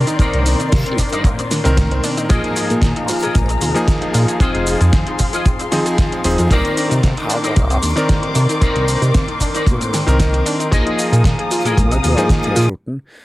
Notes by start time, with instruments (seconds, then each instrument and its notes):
Already playing: electric grand piano D#3 C4 A#4 D5, string section A#4 D5 C6, impact
0.07 synth arpeggio sound D#4, muted clean electric guitar stroke, closed hi-hat, shaker
0.19 analog synth bass C2, electric grand piano D#3 C4 A#4 D5, synth arpeggio sound A#3, clean electric guitar D#4 A#4 C5 D5, kick, closed hi-hat, shaker
0.33 analog synth bass C2, synth arpeggio sound C4, closed hi-hat
0.46 synth arpeggio sound D4, open hi-hat, shaker
0.60 analog synth bass C3, synth arpeggio sound D#4, closed hi-hat, shaker
0.72 analog synth bass C3, synth arpeggio sound A#3, kick, snare, closed hi-hat, shaker
0.86 synth arpeggio sound C4, closed hi-hat
0.98 synth arpeggio sound D4, muted clean electric guitar stroke, kick, open hi-hat, shaker
1.12 clean electric guitar D#4 A#4 C5 D5, synth arpeggio sound D#4, closed hi-hat, shaker
1.24 synth arpeggio sound A#3, kick, closed hi-hat, shaker
1.38 synth arpeggio sound C4, muted clean electric guitar stroke, closed hi-hat, shaker
1.51 synth arpeggio sound D4, muted clean electric guitar stroke, snare, open hi-hat, shaker
1.64 analog synth bass C2, electric grand piano D#3 C4 A#4, synth arpeggio sound D#4, closed hi-hat, shaker
1.76 synth arpeggio sound A#3, muted clean electric guitar stroke, kick, snare, closed hi-hat, shaker
1.91 synth arpeggio sound C4, muted clean electric guitar stroke, closed hi-hat
2.03 synth arpeggio sound D4, muted clean electric guitar stroke, open hi-hat, shaker
2.17 synth arpeggio sound D#4, muted clean electric guitar stroke, closed hi-hat, shaker
2.29 analog synth bass A#1, electric grand piano F3 A#3 D#4 G#4, synth arpeggio sound A#3, clean electric guitar F4 G#4 A#4 D#5, string section G#4 F5 A#5, kick, closed hi-hat, shaker
2.44 synth arpeggio sound D#4, closed hi-hat
2.56 synth arpeggio sound F4, open hi-hat, shaker
2.70 analog synth bass A#2, synth arpeggio sound G#4, closed hi-hat, shaker
2.82 analog synth bass A#2, synth arpeggio sound A#3, kick, snare, closed hi-hat, shaker
2.96 synth arpeggio sound D#4, closed hi-hat
3.08 synth arpeggio sound F4, muted clean electric guitar stroke, open hi-hat, shaker
3.22 clean electric guitar F4 G#4 A#4 D#5, synth arpeggio sound G#4, closed hi-hat, shaker
3.35 analog synth bass A#1, synth arpeggio sound A#3, kick, closed hi-hat, shaker
3.48 synth arpeggio sound D#4, muted clean electric guitar stroke, closed hi-hat, shaker
3.61 analog synth bass D#2, synth arpeggio sound F4, muted clean electric guitar stroke, open hi-hat, shaker
3.74 electric grand piano F3 A#3 D#4 G#4, synth arpeggio sound G#4, closed hi-hat, shaker
3.88 synth arpeggio sound A#3, muted clean electric guitar stroke, kick, snare, closed hi-hat, shaker
4.01 synth arpeggio sound D#4, muted clean electric guitar stroke, closed hi-hat
4.14 analog synth bass A#2, synth arpeggio sound F4, muted clean electric guitar stroke, open hi-hat, shaker
4.28 synth arpeggio sound G#4, muted clean electric guitar stroke, closed hi-hat, shaker
4.40 analog synth bass F1, electric grand piano F3 C4 D#4 G#4, synth arpeggio sound C4, clean electric guitar F4 G#4 C5 D#5, string section C6, kick, closed hi-hat, shaker
4.54 analog synth bass F1, synth arpeggio sound D#4, closed hi-hat
4.67 synth arpeggio sound F4, open hi-hat, shaker
4.81 analog synth bass F2, synth arpeggio sound G#4, closed hi-hat, shaker
4.93 analog synth bass F2, synth arpeggio sound C4, kick, snare, closed hi-hat, shaker
5.07 synth arpeggio sound D#4, closed hi-hat
5.19 synth arpeggio sound F4, muted clean electric guitar stroke, kick, open hi-hat, shaker
5.33 clean electric guitar F4 G#4 C5 D#5, synth arpeggio sound G#4, closed hi-hat, shaker
5.46 synth arpeggio sound C4, kick, closed hi-hat, shaker
5.59 synth arpeggio sound D#4, muted clean electric guitar stroke, closed hi-hat, shaker
5.72 electric grand piano F3 C4 D#4 G#4, synth arpeggio sound C4, muted clean electric guitar stroke, snare, open hi-hat, shaker
5.86 synth arpeggio sound G#4, closed hi-hat, shaker
5.98 synth arpeggio sound F4, muted clean electric guitar stroke, kick, snare, closed hi-hat, shaker
6.12 synth arpeggio sound C4, muted clean electric guitar stroke, closed hi-hat
6.24 analog synth bass D#1, electric grand piano F3 C4 D#4 G#4, synth arpeggio sound C5, muted clean electric guitar stroke, open hi-hat, shaker
6.38 analog synth bass F2, synth arpeggio sound F4, muted clean electric guitar stroke, closed hi-hat, shaker
6.50 analog synth bass C2, electric grand piano D#3 C4 A#4 D5, synth arpeggio sound A#3, clean electric guitar D#4 A#4 C5 D5, string section A#4 C6 D6, kick, closed hi-hat, shaker
6.65 synth arpeggio sound C4, closed hi-hat
6.77 synth arpeggio sound D4, open hi-hat, shaker
6.91 analog synth bass C3, synth arpeggio sound D#4, closed hi-hat, shaker
7.03 analog synth bass C3, synth arpeggio sound A#3, kick, snare, closed hi-hat, shaker
7.17 synth arpeggio sound D#4, closed hi-hat
7.29 synth arpeggio sound D4, muted clean electric guitar stroke, open hi-hat, shaker
7.43 clean electric guitar D#4 A#4 C5 D5, synth arpeggio sound D#4, closed hi-hat, shaker
7.56 analog synth bass C2, synth arpeggio sound A#3, kick, closed hi-hat, shaker
7.69 synth arpeggio sound C4, muted clean electric guitar stroke, closed hi-hat, shaker
7.82 analog synth bass D#2, synth arpeggio sound D4, muted clean electric guitar stroke, open hi-hat, shaker
7.96 electric grand piano D#3 C4 A#4 D5, synth arpeggio sound D#4, closed hi-hat, shaker
8.08 synth arpeggio sound A#3, muted clean electric guitar stroke, kick, snare, closed hi-hat, shaker
8.22 synth arpeggio sound D#4, muted clean electric guitar stroke, closed hi-hat
8.34 analog synth bass C3, synth arpeggio sound D4, muted clean electric guitar stroke, open hi-hat, shaker
8.48 synth arpeggio sound D#4, muted clean electric guitar stroke, closed hi-hat, shaker
8.61 analog synth bass C2, electric grand piano D#3 C4 A#4 D5, synth arpeggio sound A#3, clean electric guitar D#4 A#4 C5 D5, kick, closed hi-hat, shaker
8.75 analog synth bass C2, synth arpeggio sound C4, closed hi-hat
8.88 synth arpeggio sound D4, open hi-hat, shaker
9.02 analog synth bass C3, synth arpeggio sound D#4, closed hi-hat, shaker
9.14 analog synth bass C3, synth arpeggio sound A#3, kick, snare, closed hi-hat, shaker
9.28 synth arpeggio sound D#4, closed hi-hat
9.40 synth arpeggio sound D4, muted clean electric guitar stroke, kick, open hi-hat, shaker
9.54 clean electric guitar D#4 A#4 C5 D5, synth arpeggio sound D#4, closed hi-hat, shaker
9.67 synth arpeggio sound A#3, kick, closed hi-hat, shaker
9.80 synth arpeggio sound C4, muted clean electric guitar stroke, closed hi-hat, shaker
9.93 synth arpeggio sound D4, clean electric guitar G5, muted clean electric guitar stroke, snare, open hi-hat, shaker
10.06 analog synth bass C2, electric grand piano D#3 C4 A#4, synth arpeggio sound D#4, closed hi-hat, shaker
10.19 synth arpeggio sound A#3, clean electric guitar D#5, muted clean electric guitar stroke, kick, snare, closed hi-hat, shaker
10.33 synth arpeggio sound D#4, muted clean electric guitar stroke, closed hi-hat
10.45 synth arpeggio sound D4, muted clean electric guitar stroke, open hi-hat, shaker
10.59 synth arpeggio sound D#4, muted clean electric guitar stroke, closed hi-hat, shaker
10.71 analog synth bass A#1, electric grand piano F3 A#3 D#4 G#4, synth arpeggio sound A#3, clean electric guitar F4 G#4 A#4 D#5, string section G#4 F5 A#5 D#6, kick, closed hi-hat, shaker
10.86 synth arpeggio sound D#4, closed hi-hat
10.98 synth arpeggio sound F4, open hi-hat, shaker
11.12 analog synth bass A#2, synth arpeggio sound G#4, closed hi-hat, shaker
11.24 analog synth bass A#2, synth arpeggio sound A#3, kick, snare, closed hi-hat, shaker
11.39 synth arpeggio sound G#4, closed hi-hat
11.50 synth arpeggio sound F4, muted clean electric guitar stroke, open hi-hat, shaker
11.64 clean electric guitar F4 G#4 A#4 D#5, synth arpeggio sound G#4, closed hi-hat, shaker
11.77 analog synth bass A#1, synth arpeggio sound A#3, kick, closed hi-hat, shaker
11.90 synth arpeggio sound D#4, muted clean electric guitar stroke, closed hi-hat, shaker
12.03 analog synth bass D#2, synth arpeggio sound F4, muted clean electric guitar stroke, open hi-hat, shaker
12.17 electric grand piano F3 A#3 D#4 G#4, synth arpeggio sound G#4, closed hi-hat, shaker
12.29 synth arpeggio sound A#3, muted clean electric guitar stroke, kick, snare, closed hi-hat, shaker
12.43 synth arpeggio sound G#4, muted clean electric guitar stroke, closed hi-hat
12.55 analog synth bass A#2, synth arpeggio sound F4, muted clean electric guitar stroke, open hi-hat, shaker